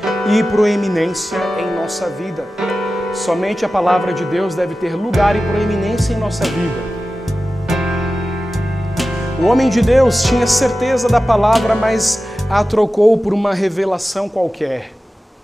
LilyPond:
<<
  \new Staff \with { instrumentName = "Grand piano" } { \time 6/8 \key g \dorian \tempo 4. = 47 << { r2. | r2. | r2. | r2 <e'' a''>16 <a' e''>8 <c'' f''>16~ |
<c'' f''>16 r2 r8. | } \\ { <g fis' a' b'>4. <g fis' a' des'' d''>4. | <g fis' a' bes' b'>4. <g fis' a' b'>4. | <f e' g' a'>4. <f e' g' a'>4. | <f e' g' c''>4. <f e' g' c''>4. |
<g fis' a' b'>4. <g fis' a' b' des''>4. | } >> }
  \new Staff \with { instrumentName = "Fingered electric bass" } { \clef bass \time 6/8 \key g \dorian r2. | r2. | f,,4 a,,4. g,,8 | f,,4 g,,8 g,,4 f,,8 |
g,,4 b,,4. fis,,8 | }
  \new DrumStaff \with { instrumentName = "Drums" } \drummode { \time 6/8 r4. r4. | r4. r4. | <hh bd>4 <hh bd>8 <hh sn>4 hh8 | hh4 hh8 <hh sn>4 <hh bd>8 |
<hh bd>4 <hh bd>8 <hh sn>4 hh8 | }
>>